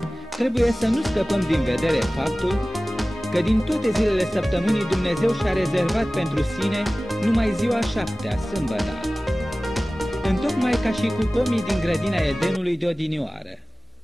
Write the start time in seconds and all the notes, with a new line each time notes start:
Already playing: swell
0.03 mid tom
0.33 clap
0.57 D#2 G3 A#3 D#4 G4 A#4 D#5 A#5 D#6, kick, closed hi-hat, crash
0.69 A#3, closed hi-hat
0.81 A#1 D#4, closed hi-hat
0.93 G3 A#3 D#4 G4 A#4, closed hi-hat
1.05 D#2 G3 D#4, kick, snare, clap, closed hi-hat
1.18 A#3, closed hi-hat
1.29 A#1 G3 A#3 D#4 A#4, closed hi-hat
1.42 G4, closed hi-hat
1.53 D#2 G3 C5, kick, closed hi-hat
1.66 G3 A#3 D#4 A#4, closed hi-hat
1.78 A#1 D#4, closed hi-hat
1.89 G3 A#3 D#4 G4 A#4, closed hi-hat
2.02 D#2 G3, kick, snare, clap, closed hi-hat
2.15 G3 A#3 D#4 A#4, closed hi-hat
2.26 A#1 D#4 A#4, closed hi-hat
2.39 A#1 G4, closed hi-hat
2.50 G#1 G#2 G#3 C4 D#4 G4 G#4 C5 D#5 C6, kick, closed hi-hat
2.63 C4, closed hi-hat
2.74 G#2 D#4 F4, closed hi-hat
2.87 G#2 G#3 C4 D#4 G#4 C5, closed hi-hat
2.98 G#1 G#3 D#4, kick, snare, clap, closed hi-hat
3.11 C4, closed hi-hat
3.23 G#2 G#3 C4 D#4 C5, closed hi-hat
3.36 G#4, closed hi-hat
3.48 G#1 G#3, kick, closed hi-hat
3.60 G#2 G#3 C4 D#4 C5, closed hi-hat
3.72 G#2 D#4, closed hi-hat
3.84 G#2 G#3 C4 D#4 G#4 C5, closed hi-hat
3.95 G#1 G#3 D#5, kick, snare, clap, closed hi-hat
4.08 G#2 G#3 C4 D#4 C5, closed hi-hat
4.20 G#2 D#4, closed hi-hat
4.32 G#2 G#4, closed hi-hat
4.43 C#2 C#3 G#3 C#4 D#4 C#5 D#5 C#6, kick, closed hi-hat
4.56 C#4, closed hi-hat
4.67 C#3 D#4 A#4, closed hi-hat
4.81 C#3 G#3 C#4 D#4 G#4 C#5, closed hi-hat
4.93 C#2 G#3, kick, snare, clap, closed hi-hat
5.05 C#4, closed hi-hat
5.17 C#3 G#3 C#4 D#4 C#5, closed hi-hat
5.29 G#4, closed hi-hat
5.40 C#2 G#3 G#4, kick, closed hi-hat
5.53 C#3 G#3 C#4 D#4 C#5, closed hi-hat
5.65 C#3 D#4, closed hi-hat
5.77 C#3 G#3 C#4 D#4 G#4 C#5, closed hi-hat
5.88 C#2 G#3 G#4, kick, snare, clap, closed hi-hat
6.02 C#3 G#3 C#4 D#4 C#5, closed hi-hat
6.14 C#3 D#4, closed hi-hat
6.26 C#3 G#4, closed hi-hat
6.37 G#1 G#2 G#3 C4 D#4 C5 D#5 C6, kick, closed hi-hat
6.50 C4, closed hi-hat
6.61 G#2 D#4 A#4, closed hi-hat
6.74 G#2 G#3 C4 D#4 G#4 C5, closed hi-hat
6.86 G#1 G#3, kick, snare, clap, closed hi-hat
6.98 C4, closed hi-hat
7.09 G#2 G#3 C4 D#4 C5, closed hi-hat
7.22 G#4, closed hi-hat
7.34 G#1 G#3, kick, closed hi-hat
7.47 G#2 G#3 C4 D#4 C5, closed hi-hat
7.59 G#2 G#3 C4 D#4 G#4 C5, closed hi-hat
7.71 G#2 G#3 C4 D#4 D#5, closed hi-hat
7.83 G#1 D#4, kick, snare, clap, closed hi-hat
7.95 G#2 G#3 C4 D#4 C5, closed hi-hat
8.07 G#2 G#5, closed hi-hat
8.19 G#2 C4, closed hi-hat
8.31 D#2 G3 A#3 D#4 G4 A#4 A#5, kick, closed hi-hat
8.43 A#3, closed hi-hat
8.55 A#1 D#4, closed hi-hat
8.68 G3 A#3 D#4 G4 A#4, closed hi-hat
8.78 D#2 G3 D#4, kick, snare, clap, closed hi-hat
8.92 A#3, closed hi-hat
9.03 A#1 G3 A#3 D#4 A#4, closed hi-hat
9.16 G4, closed hi-hat
9.27 D#2 G3 C5, kick, closed hi-hat
9.40 G3 A#3 D#4 A#4, closed hi-hat
9.52 A#1 D#4, closed hi-hat
9.63 G3 A#3 D#4 G4 A#4, closed hi-hat
9.76 D#2 G3, kick, snare, clap, closed hi-hat
9.89 G3 A#3 D#4 A#4, closed hi-hat
10.00 A#1 D#4 A#4, closed hi-hat
10.13 A#1 G4, closed hi-hat
10.24 G#1 G#2 G#3 C4 D#4 G4 G#4 C5 C6 D#6, kick, closed hi-hat
10.37 C4, closed hi-hat
10.48 G#2 D#4 F4, closed hi-hat
10.61 G#2 G#3 C4 D#4 G#4 C5, closed hi-hat
10.73 G#1 G#3 D#4, kick, snare, clap, closed hi-hat
10.86 C4, closed hi-hat
10.98 G#2 G#3 C4 D#4 C5, closed hi-hat
11.10 G#4, closed hi-hat
11.22 G#1 G#3, kick, closed hi-hat
11.34 G#2 G#3 C4 D#4 C5, closed hi-hat
11.46 G#2 D#4, closed hi-hat
11.58 G#2 G#3 C4 D#4 G#4 C5, closed hi-hat
11.69 G#1 G#3 D#5, kick, snare, clap, closed hi-hat
11.82 G#2 G#3 C4 D#4 C5, closed hi-hat
11.94 G#2 D#4, closed hi-hat
12.06 G#2 G#4, closed hi-hat
12.18 C#2 C#3 G#3 C#4 D#4 G#4 C#5 C#6, kick, closed hi-hat
12.30 C#4, closed hi-hat
12.42 C#3 D#4 A#4, closed hi-hat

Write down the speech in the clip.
trebuie să nu scăpăm din vedere faptul că din toate zilele săptămânii Dumnezeu și-a rezervat pentru sine numai ziua șaptea, sâmbăta. Întocmai ca și cu pomii din grădina Edenului de odinioară.